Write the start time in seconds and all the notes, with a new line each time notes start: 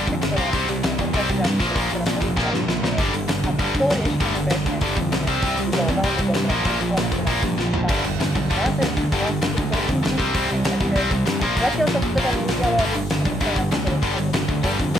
0.07 F2 G2 D3, kick, open hi-hat
0.22 G1 G2 D3, snare, open hi-hat
0.37 C2 C3 G3 C4, kick, open hi-hat
0.53 C2 C3 G3 C4, kick, open hi-hat
0.69 C2 C3 G3, open hi-hat
0.83 C2 C3 G3, snare, open hi-hat
0.99 E2 C3 G3, kick, open hi-hat
1.14 C2 C3 G3 C4, kick, open hi-hat
1.29 C2 C3 G3, kick, open hi-hat
1.44 G2 C3 G3, snare, open hi-hat
1.60 A#1 A#2 F3 A#3, kick, open hi-hat
1.75 A#1 A#2 F3 A#3, kick, open hi-hat
1.90 A#1 A#2 F3, open hi-hat
2.06 A#1 A#2 F3, snare, open hi-hat
2.21 F1 A#2 F3, kick, open hi-hat
2.37 A#1 A#2 F3 A#3, kick, snare
2.52 G2 A#2 F3, snare
2.67 A#1 A#2 F3, snare
2.82 A#1 A#2 F3, snare
2.98 G1 G2 D3 G3, kick, open hi-hat
3.13 G1 G2 D3, open hi-hat
3.28 G1 G2 D3, snare, open hi-hat
3.44 B1 G2 D3, kick, open hi-hat
3.59 G1 G2 D3 G3, kick, open hi-hat
3.75 G1 G2 D3, kick, open hi-hat
3.90 D2 G2 D3, snare, open hi-hat
4.05 G2 D3, kick, open hi-hat
4.20 G1 G2 D3 G3, kick, open hi-hat
4.35 G1 G2 D3, open hi-hat
4.50 G1 G2 D3, snare, open hi-hat
4.66 D2 G2 D3, kick, open hi-hat
4.81 G1 G2 D3 G3, kick, open hi-hat
4.96 F2 G2 D3, kick, open hi-hat
5.12 B1 G2 D3, snare, open hi-hat
5.27 C2 C3 G3 C4, kick, open hi-hat
5.42 C2 C3 G3 C4, kick, open hi-hat
5.58 C2 C3 G3, open hi-hat
5.72 C2 C3 G3, snare, open hi-hat
5.88 E2 C3 G3, kick, open hi-hat
6.04 C2 C3 G3 C4, kick, open hi-hat
6.19 C2 C3 G3, kick, open hi-hat
6.34 G2 C3 G3, snare, open hi-hat
6.50 A#1 A#2 F3 A#3, kick, open hi-hat
6.65 A#1 A#2 F3 A#3, kick, open hi-hat
6.80 A#1 A#2 F3, open hi-hat
6.97 A#1 A#2 F3, snare, open hi-hat
7.12 F1 A#2 F3, kick, open hi-hat
7.27 A#1 A#2 F3 A#3, kick, open hi-hat
7.43 G2 A#2 F3, kick, open hi-hat
7.57 A#1 A#2 F3, snare
7.73 A#1 A#2 F3, floor tom
7.88 G1 G2 D3 G3, kick, open hi-hat, crash
8.04 G1 G2 D3, open hi-hat
8.19 G1 G2 D3, snare, open hi-hat
8.35 B1 G2 D3, kick, open hi-hat
8.50 G1 G2 D3 G3, kick, open hi-hat
8.66 G1 G2 D3, kick, open hi-hat
8.80 D2 G2 D3, snare, open hi-hat
8.97 G2 D3, kick, open hi-hat
9.12 G1 G2 D3 G3, kick, open hi-hat
9.27 G1 G2 D3, open hi-hat
9.41 G1 G2 D3, snare, open hi-hat
9.57 D2 G2 D3, kick, open hi-hat
9.72 G1 G2 D3 G3, kick, open hi-hat
9.88 F2 G2 D3, kick, open hi-hat
10.03 G1 G2 D3, snare, open hi-hat
10.18 C2 C3 G3 C4, kick, open hi-hat
10.34 C2 C3 G3 C4, kick, open hi-hat
10.49 C2 C3 G3, open hi-hat
10.65 C2 C3 G3, snare, open hi-hat
10.80 E2 C3 G3, kick, open hi-hat
10.95 C2 C3 G3 C4, kick, open hi-hat
11.11 C2 C3 G3, kick, open hi-hat
11.26 G2 C3 G3, snare, open hi-hat
11.41 A#1 A#2 F3 A#3, kick, open hi-hat
11.57 A#1 A#2 F3 A#3, kick, open hi-hat
11.73 A#1 A#2 F3, open hi-hat
11.87 A#1 A#2 F3, snare, open hi-hat
12.02 F1 A#2 F3, kick, open hi-hat
12.18 A#1 A#2 F3 A#3, kick, open hi-hat
12.33 G2 A#2 F3, kick, open hi-hat
12.48 A#1 A#2 F3, snare, open hi-hat
12.63 A#1 A#2 F3, kick, open hi-hat
12.79 G1 G2 D3 G3, kick, open hi-hat
12.94 G1 G2 D3, open hi-hat
13.10 G1 G2 D3, snare, open hi-hat
13.25 B1 G2 D3, kick, open hi-hat
13.41 G1 G2 D3 G3, kick, open hi-hat
13.56 G1 G2 D3, kick, open hi-hat
13.71 D2 G2 D3, snare, open hi-hat
13.87 G2 D3, kick, open hi-hat
14.02 G1 G2 D3 G3, kick, open hi-hat
14.17 G1 G2 D3, open hi-hat
14.33 G1 G2 D3, snare, open hi-hat
14.48 D2 G2 D3, kick, open hi-hat
14.63 G1 G2 D3 G3, kick, open hi-hat
14.79 F2 G2 D3, kick, open hi-hat
14.94 G2 D3, open hi-hat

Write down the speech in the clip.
sektorom, jednou organizáciou, ktorá ponúka riešenie a to riešenie presne ako keby, že by bolo veľmi dobre implementovať a štát by zase vlastne to by bol win-win. Hej? Takže a zatiaľ sa to teda neudialo a viem, že ten úsmev napríklad o tom hovorí už dosť